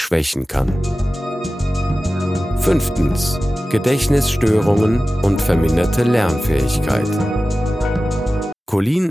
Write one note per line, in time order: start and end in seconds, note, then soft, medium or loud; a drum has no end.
0.53 0.91 F#1 medium
0.53 5.34 C#3 medium
0.53 5.34 F#3 medium
0.53 5.34 A#3 medium
0.53 5.34 F4 medium
0.53 8.53 D#5 medium
0.53 8.53 D#6 medium
0.53 shaker soft
0.68 high conga medium
0.84 shaker medium
0.99 1.09 F#1 medium
0.99 shaker soft
1.14 shaker soft
1.44 high conga medium
1.44 shaker medium
1.59 1.97 F#1 medium
1.59 shaker soft
1.75 shaker soft
1.90 low conga medium
2.05 2.42 F#2 medium
2.05 shaker medium
2.20 shaker soft
2.35 high conga medium
2.35 shaker soft
2.50 2.88 F#1 medium
2.65 shaker medium
2.80 shaker soft
2.96 3.33 F#1 medium
2.96 shaker soft
3.11 high conga medium
3.26 shaker medium
3.41 3.51 F#1 medium
3.41 shaker soft
3.56 shaker soft
3.87 shaker medium
4.01 4.39 F#1 medium
4.01 shaker soft
4.17 shaker soft
4.47 4.85 F#2 medium
4.47 shaker medium
4.62 low conga medium
4.62 shaker soft
4.76 high conga medium
4.76 low conga medium
4.76 shaker soft
4.92 5.30 F#1 medium
5.07 shaker medium
5.23 shaker soft
5.34 8.53 D#3 medium
5.34 7.14 G#3 medium
5.34 8.53 G#3 medium
5.34 8.53 B3 medium
5.34 7.15 D#4 medium
5.34 8.53 F#4 medium
5.34 shaker soft
5.38 5.76 G#1 medium
5.38 7.16 A#4 medium
5.38 7.17 B4 medium
5.38 7.18 F#5 loud
5.53 high conga medium
5.69 shaker medium
5.84 5.94 G#1 medium
5.84 shaker soft
5.99 shaker soft
6.29 high conga medium
6.29 shaker medium
6.44 6.82 G#1 medium
6.44 shaker soft
6.59 shaker soft
6.75 low conga medium
6.89 7.27 G#2 medium
6.89 shaker medium
7.05 shaker soft
7.18 7.44 G#3 medium
7.18 7.45 D#4 medium
7.18 7.46 A#4 medium
7.18 7.46 B4 medium
7.18 7.46 F#5 loud
7.18 high conga medium
7.18 shaker soft
7.35 7.73 G#1 medium
7.51 shaker medium
7.66 shaker soft
7.77 8.18 G#1 medium
7.77 8.53 G#3 loud
7.77 8.53 D#4 medium
7.77 shaker soft
7.81 8.53 A#4 medium
7.81 8.53 B4 medium
7.81 8.53 F#5 loud
7.96 high conga medium
8.11 shaker medium
8.26 8.36 G#1 medium
8.26 shaker soft
8.42 shaker soft